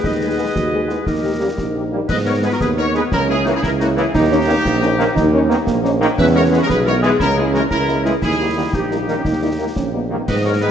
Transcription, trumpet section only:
0.04 D#5
2.09 D#5
2.26 C#5
2.44 B4
2.52 A#4
2.61 B4
2.77 C#5
2.95 B4
3.12 A#4
3.30 G#4
3.46 F#4
3.55 G#4
3.63 A#4
3.80 F#4
3.97 G#4
4.15 G4
6.18 E5
6.35 C#5
6.53 B4
6.62 A#4
6.70 B4
6.87 C#5
7.03 B4
7.21 A#4
7.38 G#4
7.55 A#4
7.70 A#4
8.05 G#4
8.23 G#4
8.73 G4
10.27 D#5
10.44 C#5
10.61 B4

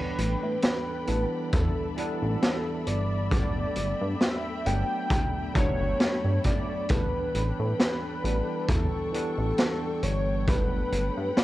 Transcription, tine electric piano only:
Already playing: E3 G3 B3 D4
1.07 E3 G3 B3 D4
1.96 E3 G3 B3 D4
3.30 F#3 A3 B3 D4
4.65 F#3 A3 B3 D4
5.54 F#3 A3 B3 D4
6.88 E3 G3 B3 D4
8.23 E3 G3 B3 D4
9.12 E3 G3 B3 D4
10.47 F#3 A3 B3 D4

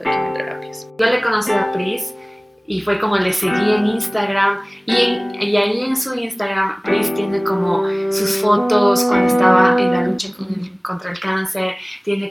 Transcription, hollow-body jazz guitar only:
0.05 D3 C4 G4 A4
1.47 C4 G4 A4
3.43 D3
3.47 G3 B3
3.54 F#4
4.89 G3 B3 F#4
6.84 G2 E3 B3
6.89 D4
9.12 E3 B3 D4

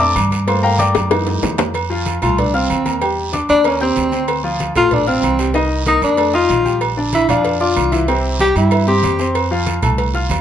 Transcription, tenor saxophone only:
2.23 F4
2.39 D4
2.55 C4
3.50 D4
3.67 C#4
3.83 C4
4.77 F4
4.94 D4
5.08 C4
5.88 D#4
6.04 D4
6.35 F4
7.15 E4
7.30 D4
7.61 F4
8.41 G4
8.57 E4
8.88 G4

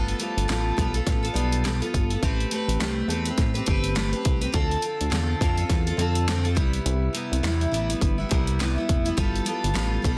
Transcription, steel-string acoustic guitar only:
Already playing: G3 B3 F4 A4
0.19 G3 B3 F4 A4
0.48 G3 B3 F4 A4
0.77 G3 B3 F4
0.81 A4
0.94 F4 A4
0.99 B3
1.23 F4 A4
1.27 B3
1.34 G3 B3 F4 A4
1.64 G3 B3 F4 A4
1.80 B3 F4 A4
2.10 F4 A4
2.14 B3
2.23 A3 C4 G4 B4
2.51 A3 C4 G4 B4
2.80 A3 C4 G4 B4
3.09 A3 C4 G4 B4
3.27 C4 G4 B4
3.54 G4 B4
3.58 C4
3.66 A3 C4 G4
3.70 B4
3.95 A3 C4 G4 B4
4.12 G4 B4
4.16 C4
4.41 G4 B4
4.45 C4
4.52 D3 C4 F4 A4
4.81 D3 C4 F4
4.85 A4
5.10 D3 C4 F4 A4
5.41 D3 C4 F4
5.45 A4
5.58 F4 A4
5.62 C4
5.87 F4 A4
5.91 C4
5.97 D3 C4 F4
6.01 A4
6.28 D3 C4 F4 A4
6.44 C4 F4 A4
6.55 C3 G3 B3 E4
7.13 C3 G3 B3
7.17 E4
7.43 C3 G3 B3 E4
7.72 C3 G3 B3
7.76 E4
7.89 B3 E4
7.94 G3
8.18 G3 B3 E4
8.29 C3 G3 B3
8.33 E4
8.59 C3 G3 B3 E4
8.76 B3 E4
8.80 G3
9.05 G3 B3 E4
9.17 G3 B3 F4 A4
9.45 G3 B3 F4
9.49 A4
9.74 G3 B3 F4 A4
10.02 G3 B3 F4
10.06 A4

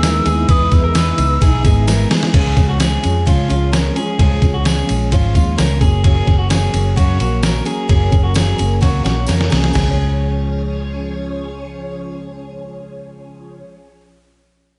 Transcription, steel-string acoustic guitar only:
0.03 E3 G#3 B3 D#4
0.25 G#3 B3 D#4
0.48 E3 G#3 B3 D#4
0.71 G#3 B3 D#4
0.94 E3 G#3 B3 D#4
1.17 G#3 B3 D#4
1.40 E3 G#3 B3 D#4
1.63 G#3 B3 D#4
1.88 E3 G#3 B3 D#4
2.10 G#3 B3 D#4
2.34 C#3 F3 G#3 C#4
2.56 F3 G#3 C#4
2.79 C#3 F3 G#3 C#4
3.03 F3 G#3 C#4
3.25 C#3 F3 G#3 C#4
3.48 F3 G#3 C#4
3.72 C#3 F3 G#3 C#4
3.96 F3 G#3 C#4
4.19 C#3 F3 G#3 C#4
4.42 F3 G#3 C#4
4.64 C#3 F3 G#3 C#4
4.87 F3 G#3 C#4
5.11 C#3 F3 G#3 C#4
5.34 F3 G#3 C#4
5.56 C#3 F3 G#3 C#4
5.81 F#3 A#3 C#4
6.04 F#2 C#3 F#3 A#3 C#4
6.26 F#3 A#3 C#4
6.49 C#3 F#3 A#3 C#4
6.72 F#3 A#3 C#4
6.96 F#2 C#3 F#3 A#3 C#4
7.19 F#3 A#3 C#4
7.43 C#3 F#3 A#3 C#4
7.65 F#3 A#3 C#4
7.88 F#2 C#3 F#3 A#3 C#4
8.11 F#3 A#3 C#4
8.34 C#3 F#3 A#3 C#4
8.58 F#3 A#3 C#4
8.81 F#2 C#3 F#3 A#3 C#4
9.04 F#3 A#3 C#4
9.27 C#3 F#3 A#3 C#4
9.50 F#3 A#3 C#4
9.68 C#3
9.76 F3
9.83 G#3
9.89 C#4

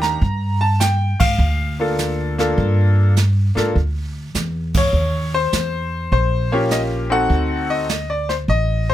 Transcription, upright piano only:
Already playing: A#3 D4 D#4 G4
0.02 A#5
0.61 A5
0.80 G5
1.20 F5
1.80 A#3 D4 F4 A4
2.38 A#3 D4 F4 A4
3.55 A#3 D4 F4 A4
4.77 C#5
5.34 C5
6.13 C5
6.52 A#3 C#4 F4 G4 C#5
6.72 D#5
7.10 C4 D#4 F#4 A4 F#5
7.70 D#5
8.10 D5
8.29 C5
8.49 D#5
8.90 C5

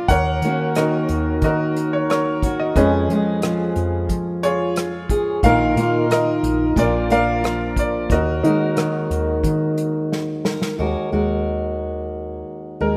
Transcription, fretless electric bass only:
0.08 D#2
0.42 D#3
1.09 D#2
1.42 D#3
2.75 F2
3.09 F3
3.76 F2
4.09 F3
5.43 A#1
5.76 A#2
6.43 A#1
6.76 A#1
8.10 D#2
8.44 D#3
9.10 D#2
9.43 D#3
10.79 D#2
11.12 D#2
12.81 D#2

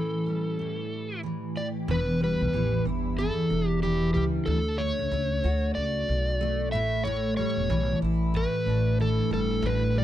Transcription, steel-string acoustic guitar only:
Already playing: A2 E3 C#4
0.26 G3
0.59 A2
1.23 E3
1.56 G4
1.88 E2
2.21 G3
2.54 E3
2.87 E4
3.18 E2
3.51 D4
3.83 E3
4.15 G3
4.79 A3
5.12 A3
5.44 F#4
6.41 A3
6.73 A2
7.05 A2
7.38 G3
7.70 E3
8.02 E4
8.34 A2
8.67 D4
9.00 E3
9.31 G3
9.63 A2
9.96 G3

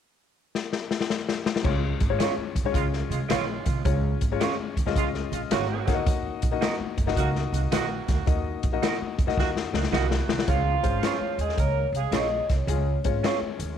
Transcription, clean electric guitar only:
2.19 G#3 C#4 F4 C#5
3.29 G#3 C#4 F4 C#5
4.40 G#3 C#4 F4 C#5
5.51 G#3 C#4 F4 C#5
6.61 D#4 F#4 A#4 D#5
7.72 D#4 F#4 A#4 D#5
8.83 D#4 F#4 A#4 D#5
9.92 D#4 F#4 A#4 D#5
11.03 C#4 F4 G#4 C#5
12.13 C#4 F4 G#4 C#5
13.24 C#4 F4 G#4 C#5

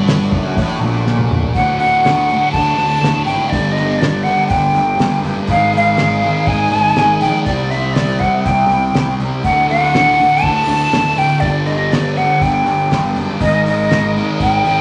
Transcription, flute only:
1.55 F#5
1.79 F#5
2.52 A5
3.25 G5
3.49 D5
3.72 D#5
3.98 D5
4.23 F#5
4.47 G5
5.50 F5
5.77 F5
6.48 G#5
7.21 G5
7.45 D5
7.70 E5
7.93 D5
8.19 F#5
8.44 G5
9.43 F#5
9.70 F#5
10.43 A5
11.18 G5
11.40 D5
11.66 D#5
11.91 D5
12.17 F#5
12.42 G5
13.41 D#5
13.66 D#5
14.42 G5

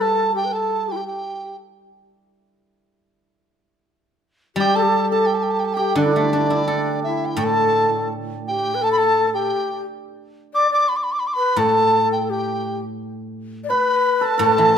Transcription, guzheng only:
Already playing: G3
4.56 G3
5.96 D3
6.16 A3
6.33 D4
6.50 E4
6.68 A4
7.37 A2
11.56 A2
14.39 A2
14.58 E3

